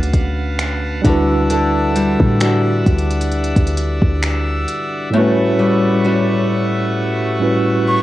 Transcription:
0.00 1.00 D2 medium
0.00 1.04 D3 medium
0.00 0.99 A3 medium
0.00 1.00 C#4 medium
0.00 1.14 C#4 medium
0.00 1.01 D4 medium
0.00 1.02 F#4 medium
0.00 1.98 F#4 medium
0.00 1.01 B4 medium
0.00 1.03 B4 medium
0.00 2.28 B4 medium
0.00 1.01 F5 medium
0.00 5.09 F#5 medium
0.00 1.01 A5 medium
0.00 closed hi-hat medium
0.13 kick loud
0.13 closed hi-hat medium
0.59 finger snap loud
0.59 closed hi-hat medium
1.02 2.16 D2 loud
1.02 1.49 D3 medium
1.02 4.63 G3 medium
1.02 4.64 D4 medium
1.02 4.65 E4 medium
1.02 5.09 D5 medium
1.02 8.03 E5 medium
1.02 5.09 E6 medium
1.02 kick loud
1.02 closed hi-hat medium
1.07 4.66 F#4 medium
1.07 4.67 B4 medium
1.50 5.14 D3 medium
1.50 closed hi-hat medium
1.95 2.40 G3 medium
1.95 closed hi-hat medium
2.20 2.84 A2 loud
2.20 kick medium
2.40 5.59 G3 medium
2.40 5.24 D4 medium
2.40 5.62 F#4 medium
2.40 finger snap loud
2.40 closed hi-hat medium
2.86 3.54 D2 loud
2.86 kick medium
2.86 closed hi-hat soft
2.98 closed hi-hat soft
3.11 closed hi-hat medium
3.21 closed hi-hat medium
3.32 closed hi-hat medium
3.44 closed hi-hat medium
3.56 4.00 D2 medium
3.56 kick loud
3.56 closed hi-hat medium
3.67 closed hi-hat medium
3.77 closed hi-hat medium
4.02 4.66 D2 loud
4.02 kick medium
4.23 finger snap loud
4.23 closed hi-hat medium
4.68 closed hi-hat medium
5.10 7.35 A2 medium
5.10 8.03 A2 medium
5.10 7.36 G3 medium
5.10 8.03 A3 medium
5.10 5.21 B3 medium
5.10 8.03 B4 medium
5.10 8.03 F#5 medium
5.10 8.03 C#6 medium
5.15 7.38 E4 medium
5.15 7.38 F#4 medium
5.15 7.39 B4 medium
5.20 7.40 C#4 medium
5.59 6.04 G3 medium
6.04 8.03 G3 medium
6.04 8.03 C#4 medium
6.04 8.03 F#4 medium
7.39 8.03 A2 medium
7.39 8.03 G3 medium
7.39 8.03 C#4 medium
7.39 8.03 E4 medium
7.39 8.03 F#4 medium
7.39 8.03 B4 medium
7.88 8.03 C#6 loud

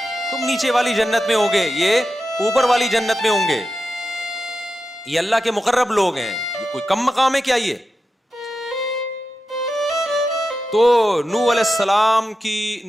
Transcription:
0.03 0.43 F5 loud
0.42 0.63 E5 medium
0.61 0.85 D5 medium
0.83 1.01 E5 medium
1.00 1.12 D5 medium
1.11 1.39 D5 loud
1.11 1.16 E5 medium
1.39 1.63 E5 loud
1.61 1.82 F5 medium
1.80 2.02 E5 medium
2.00 2.21 D5 medium
2.19 2.61 E5 medium
2.60 2.78 G5 loud
2.77 3.00 F5 medium
2.98 3.20 G5 medium
3.19 3.51 A5 loud
3.49 3.59 G5 medium
3.58 5.35 F5 medium
6.15 6.56 F5 medium
6.54 6.75 D5 medium
8.32 8.72 A#4 medium
8.71 8.92 C5 medium
9.50 9.69 C5 medium
9.68 9.91 D5 loud
9.89 10.08 E5 loud
10.09 10.30 D5 loud
10.30 10.52 E5 medium
10.50 10.72 C5 medium
11.30 11.51 D5 medium
11.49 11.84 E5 medium

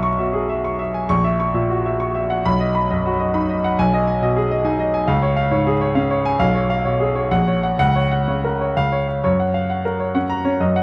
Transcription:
0.00 1.04 B1 medium
0.00 0.12 E5 medium
0.00 0.03 C#6 medium
0.00 0.27 C#6 medium
0.18 0.55 B2 soft
0.18 0.43 E5 medium
0.33 0.57 G#4 medium
0.49 0.73 E5 medium
0.64 0.88 C#6 soft
0.79 1.03 E5 medium
0.94 1.09 G#5 medium
1.09 2.40 A#1 medium
1.09 1.33 C#6 medium
1.24 1.48 E5 medium
1.40 1.64 C#6 medium
1.54 1.90 A#2 soft
1.54 1.78 E5 soft
1.70 1.94 F#4 medium
1.86 2.09 E5 soft
2.00 2.24 C#6 medium
2.15 2.38 E5 medium
2.30 2.45 F#5 medium
2.45 3.74 B1 medium
2.45 2.69 B5 medium
2.60 2.83 D#5 medium
2.75 2.98 B5 medium
2.90 3.25 F#2 medium
2.90 3.14 D#5 medium
3.05 3.28 F#4 medium
3.19 3.43 D#5 medium
3.34 3.69 D#4 soft
3.34 3.57 B5 medium
3.49 3.72 D#5 medium
3.64 3.78 F#5 medium
3.79 5.05 B1 medium
3.79 4.02 G#5 medium
3.93 4.16 D#5 medium
4.07 4.30 G#5 medium
4.22 4.57 B2 medium
4.22 4.45 D#5 medium
4.36 4.59 G#4 medium
4.51 4.74 D#5 medium
4.65 5.00 D#4 medium
4.65 4.88 G#5 medium
4.79 5.03 D#5 medium
4.94 5.08 G#5 medium
5.07 6.37 C#2 medium
5.07 5.31 F5 medium
5.22 5.46 C#5 medium
5.36 5.61 F5 medium
5.51 5.87 G#2 medium
5.51 5.75 C#5 medium
5.67 5.91 G#4 medium
5.81 6.05 C#5 medium
5.95 6.31 C#4 medium
5.95 6.19 F5 medium
6.11 6.35 C#5 medium
6.25 6.41 G#5 medium
6.39 7.28 B1 medium
6.39 6.64 F5 medium
6.54 6.79 C#5 medium
6.70 6.94 F5 medium
6.85 7.22 B2 soft
6.85 7.10 C#5 medium
7.00 7.25 G#4 medium
7.15 7.31 C#5 medium
7.31 7.78 A#1 medium
7.31 7.57 F#5 medium
7.47 7.73 C#5 medium
7.63 7.78 F#5 medium
7.79 8.73 C#2 medium
7.79 8.05 F#5 medium
7.96 8.21 C#5 medium
8.11 8.37 F#5 medium
8.28 8.66 C#3 soft
8.28 8.54 C#5 soft
8.44 8.70 A#4 medium
8.61 8.76 C#5 medium
8.77 9.23 C#2 medium
8.77 9.02 F5 medium
8.92 9.18 C#5 medium
9.08 9.24 F5 medium
9.24 10.56 F#2 medium
9.24 9.48 C#5 medium
9.39 9.64 F#5 soft
9.54 9.69 F5 medium
9.70 9.93 F#5 medium
9.85 10.09 A#4 medium
10.00 10.24 C#5 soft
10.15 10.39 C#4 soft
10.15 10.39 F#5 medium
10.29 10.54 A#5 medium
10.45 10.60 C#4 medium
10.45 10.60 C#5 medium
10.60 10.82 F#2 medium
10.60 10.82 D#5 medium
10.76 10.82 F#5 medium

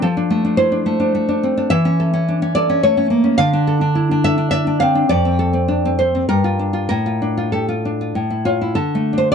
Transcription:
0.02 1.66 F3 medium
0.02 0.56 A4 loud
0.17 0.43 D4 medium
0.30 0.85 A3 medium
0.45 0.71 D4 medium
0.57 1.28 E4 medium
0.57 1.12 C5 loud
0.72 0.99 D4 medium
0.86 1.14 A3 medium
1.00 1.27 D4 medium
1.15 1.70 A3 medium
1.29 1.56 D4 medium
1.43 1.71 C4 medium
1.57 1.71 D4 medium
1.70 3.36 E3 medium
1.70 2.51 E5 loud
1.85 2.12 C#4 medium
2.00 2.55 A4 medium
2.13 2.41 C#4 medium
2.29 3.12 D4 medium
2.42 2.68 C#4 medium
2.55 3.40 A4 medium
2.55 2.82 D5 loud
2.70 2.96 C#4 medium
2.83 3.40 A3 medium
2.83 3.37 C#5 loud
2.97 3.10 C#4 medium
3.10 3.39 A#3 medium
3.24 3.39 C#4 medium
3.38 5.03 D3 medium
3.38 4.19 F5 loud
3.53 3.80 D4 medium
3.67 4.23 A4 medium
3.81 4.10 D4 medium
3.95 4.80 E4 medium
4.11 4.37 D4 medium
4.24 4.52 A4 medium
4.24 4.50 E5 loud
4.38 4.66 D4 medium
4.51 5.08 D5 medium
4.51 4.78 E5 loud
4.67 4.94 D4 medium
4.80 5.09 C4 medium
4.80 5.07 F5 loud
4.95 5.09 D4 medium
5.09 6.23 F2 medium
5.09 5.93 D5 loud
5.25 5.52 C4 medium
5.39 5.98 A4 medium
5.53 5.84 C4 medium
5.68 5.99 D4 medium
5.85 6.14 C4 medium
5.99 6.28 A4 medium
5.99 6.26 C5 medium
6.15 6.28 C4 medium
6.29 6.87 G2 medium
6.29 6.86 A#4 loud
6.44 6.72 F4 medium
6.59 6.89 D4 medium
6.73 6.88 F4 medium
6.89 8.13 A2 medium
6.89 7.50 A#4 loud
7.06 7.36 F4 medium
7.22 7.84 D4 medium
7.37 7.53 F4 medium
7.52 7.68 G4 soft
7.52 8.13 A4 medium
7.69 8.00 F4 medium
7.85 8.16 D4 medium
8.01 8.16 F4 soft
8.15 8.75 A2 medium
8.30 8.60 E4 medium
8.45 8.75 F4 medium
8.45 8.61 C#5 medium
8.61 8.76 E4 medium
8.75 9.35 D3 medium
8.75 9.17 A4 loud
8.95 9.35 A3 medium
9.13 9.35 D4 medium
9.18 9.31 C5 loud
9.32 9.35 D5 loud

